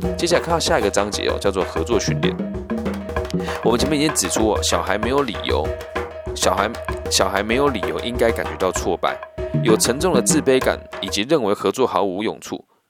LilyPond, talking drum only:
\new Staff \with { instrumentName = "Talking drum" } { \clef bass \time 12/8 \key f \major \tempo 4. = 129 f2. r2. | r8 d8 f8 g4 a8 g4. f4 f8 | g2. r2. | r1. |
r1. | r8 d8 f4. g8 f2. | }